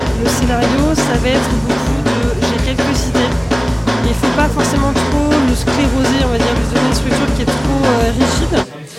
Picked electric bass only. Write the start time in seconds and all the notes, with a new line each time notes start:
0.06 E1
0.25 E1
0.42 E2
0.60 B1
0.79 D2
0.97 D3
1.15 D2
1.32 D2
1.51 D2
1.68 D2
1.87 D3
2.05 A2
2.23 E1
2.41 E2
2.59 E1
2.77 E1
2.96 E1
3.14 E1
3.32 E2
3.50 B1
3.68 A1
3.86 A2
4.04 A1
4.21 A1
4.40 A1
4.57 A1
4.76 A2
4.93 E2
5.12 E1
5.30 E2
5.48 E1
5.66 E1
5.84 E1
6.03 E1
6.20 E2
6.39 B1
6.56 D2
6.74 D3
6.92 D2
7.11 D2
7.28 D2
7.47 D2
7.64 D3
7.84 A2
8.01 E1
8.19 E2
8.37 E1
8.56 E1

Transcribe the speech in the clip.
le scénario, ça va être beaucoup de j'ai quelques idées. Il faut pas forcément trop le scléroser, on va dire, lui donner une structure qui est trop euh, rigide.